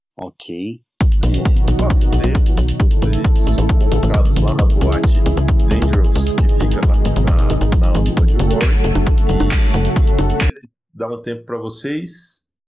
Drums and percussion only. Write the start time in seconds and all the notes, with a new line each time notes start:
1.01 kick, closed hi-hat
1.12 closed hi-hat
1.23 closed hi-hat
1.34 closed hi-hat
1.45 kick, closed hi-hat
1.57 closed hi-hat
1.68 closed hi-hat
1.79 closed hi-hat
1.90 kick, closed hi-hat
2.01 closed hi-hat
2.12 closed hi-hat
2.24 closed hi-hat
2.35 kick, closed hi-hat
2.46 closed hi-hat
2.57 closed hi-hat
2.68 closed hi-hat
2.80 kick, closed hi-hat
2.91 closed hi-hat
3.02 closed hi-hat
3.13 closed hi-hat
3.24 kick, closed hi-hat
3.36 closed hi-hat
3.47 closed hi-hat
3.58 closed hi-hat
3.69 kick, closed hi-hat
3.80 closed hi-hat
3.92 closed hi-hat
4.03 closed hi-hat
4.14 kick, closed hi-hat
4.25 closed hi-hat
4.36 closed hi-hat
4.48 closed hi-hat
4.59 kick, closed hi-hat
4.70 closed hi-hat
4.81 closed hi-hat
4.92 closed hi-hat
5.04 kick, closed hi-hat
5.15 closed hi-hat
5.26 closed hi-hat
5.37 closed hi-hat
5.48 kick, closed hi-hat
5.60 closed hi-hat
5.71 closed hi-hat
5.82 closed hi-hat
5.93 kick, closed hi-hat
6.04 closed hi-hat
6.16 closed hi-hat
6.27 closed hi-hat
6.38 kick, closed hi-hat
6.49 closed hi-hat
6.60 closed hi-hat
6.72 closed hi-hat
6.83 kick, closed hi-hat
6.94 closed hi-hat
7.05 closed hi-hat
7.16 closed hi-hat
7.27 kick, closed hi-hat
7.39 closed hi-hat
7.50 closed hi-hat
7.61 closed hi-hat
7.72 kick, closed hi-hat
7.83 closed hi-hat
7.95 closed hi-hat
8.06 closed hi-hat
8.17 kick, closed hi-hat
8.28 closed hi-hat
8.39 closed hi-hat
8.51 closed hi-hat
8.62 kick, clap, closed hi-hat
8.73 closed hi-hat
8.84 closed hi-hat
8.95 closed hi-hat, high conga
9.07 kick, closed hi-hat
9.18 closed hi-hat
9.29 closed hi-hat
9.40 closed hi-hat, high conga
9.51 kick, clap, closed hi-hat
9.63 closed hi-hat
9.74 closed hi-hat
9.85 closed hi-hat
9.96 kick, closed hi-hat
10.07 closed hi-hat
10.19 closed hi-hat, high conga
10.30 closed hi-hat
10.41 kick, clap, closed hi-hat